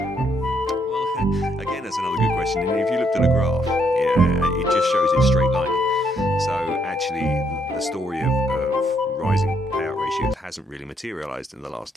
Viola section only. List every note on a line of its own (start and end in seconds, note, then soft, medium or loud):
0.69 1.06 E4 soft
1.69 2.06 E4 soft
2.69 3.05 E4 soft
3.67 4.04 E4 medium
4.67 5.04 F4 medium
5.67 6.05 F4 soft
6.69 7.08 D4 soft
7.72 8.10 D4 soft
8.74 9.11 E4 soft
9.72 10.10 E4 soft